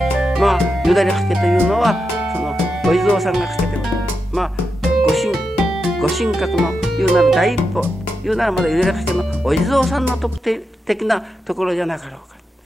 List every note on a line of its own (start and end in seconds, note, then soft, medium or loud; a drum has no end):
0.00 0.79 C2 medium
0.00 0.34 C4 medium
0.00 0.11 F5 medium
0.10 0.35 D5 medium
0.10 high bongo medium
0.10 high conga soft
0.10 maracas medium
0.35 0.60 G4 medium
0.35 0.89 F5 loud
0.35 high bongo soft
0.35 high conga soft
0.35 maracas soft
0.60 0.84 D#4 medium
0.60 high bongo medium
0.60 high conga medium
0.60 maracas medium
0.85 1.56 G2 medium
0.85 1.33 G4 medium
0.85 1.38 G5 loud
0.85 high bongo soft
0.85 high conga soft
0.85 maracas soft
1.10 high bongo medium
1.10 high conga soft
1.10 maracas medium
1.35 1.83 D#4 medium
1.35 1.87 F5 medium
1.35 high conga soft
1.35 maracas soft
1.59 2.78 D2 medium
1.59 high bongo soft
1.59 low bongo medium
1.59 high conga medium
1.59 maracas medium
1.84 2.09 A3 medium
1.84 2.12 G5 medium
1.84 high bongo soft
1.84 high conga medium
1.84 maracas soft
2.10 2.58 A3 medium
2.10 3.60 F#5 medium
2.10 high bongo medium
2.10 high conga soft
2.10 maracas medium
2.34 high bongo soft
2.34 high conga soft
2.34 maracas soft
2.59 2.84 D4 medium
2.59 high bongo medium
2.59 high conga loud
2.59 maracas medium
2.84 3.30 A1 medium
2.84 3.33 F#4 medium
2.84 high bongo soft
2.84 high conga medium
2.84 maracas soft
3.09 high bongo medium
3.09 high conga soft
3.09 maracas medium
3.33 3.57 A1 medium
3.33 3.83 D4 medium
3.33 high conga soft
3.33 maracas soft
3.59 4.77 G1 medium
3.59 high bongo medium
3.59 high conga medium
3.59 maracas medium
3.76 low bongo medium
3.84 4.08 A#3 medium
3.84 maracas soft
3.92 low bongo medium
4.08 high bongo medium
4.08 high conga soft
4.08 maracas medium
4.34 high conga soft
4.34 maracas soft
4.59 high bongo medium
4.59 high conga medium
4.59 maracas soft
4.83 5.54 D2 medium
4.83 5.08 C5 medium
4.83 high conga loud
4.83 maracas medium
5.08 5.33 A#4 medium
5.08 high bongo medium
5.08 high conga soft
5.08 low conga medium
5.08 maracas medium
5.34 5.58 A4 medium
5.34 high conga soft
5.34 low conga medium
5.34 maracas soft
5.58 6.76 D2 medium
5.58 5.83 G4 medium
5.58 high bongo medium
5.58 low bongo medium
5.58 high conga medium
5.58 maracas soft
5.84 6.08 F4 medium
5.84 high conga medium
5.84 maracas medium
6.08 6.33 F#4 medium
6.08 high bongo medium
6.08 high conga soft
6.08 maracas medium
6.33 6.58 G4 medium
6.33 high bongo soft
6.33 high conga soft
6.33 maracas soft
6.58 6.82 A4 medium
6.58 high bongo medium
6.58 high conga loud
6.58 maracas soft
6.83 7.54 A1 loud
6.83 7.07 A#4 medium
6.83 high bongo soft
6.83 high conga soft
6.83 maracas medium
7.08 7.32 C5 loud
7.08 high bongo medium
7.08 high conga soft
7.08 maracas medium
7.33 7.48 F#4 loud
7.33 high bongo soft
7.33 high conga soft
7.33 maracas soft
7.57 8.76 G1 medium
7.57 high bongo medium
7.57 low bongo medium
7.57 high conga medium
7.57 maracas soft
7.83 high conga medium
7.83 maracas medium
8.07 high bongo medium
8.07 high conga soft
8.07 maracas medium
8.32 high conga soft
8.32 maracas soft
8.58 9.04 F5 medium
8.58 high bongo medium
8.58 high conga medium
8.58 maracas soft
8.82 9.53 D2 loud
8.82 high conga loud
8.82 maracas medium
9.07 9.54 D5 medium
9.07 high bongo medium
9.07 high conga soft
9.07 low conga medium
9.07 maracas medium
9.33 high conga soft
9.33 low conga medium
9.33 maracas soft
9.57 10.38 D2 loud
9.57 high bongo medium
9.57 low bongo medium
9.57 high conga medium
9.57 maracas soft
9.82 high conga medium
9.82 maracas medium
10.07 high bongo medium
10.07 high conga soft
10.07 maracas medium
10.32 high bongo soft
10.32 high conga soft
10.32 maracas soft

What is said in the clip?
まあよだれかけというのはそのお地蔵さんがかけてござる。まあご神ご神格の言うなら第一歩言うならまだよだれかけのお地蔵さんの特定的なところじゃなかろうか。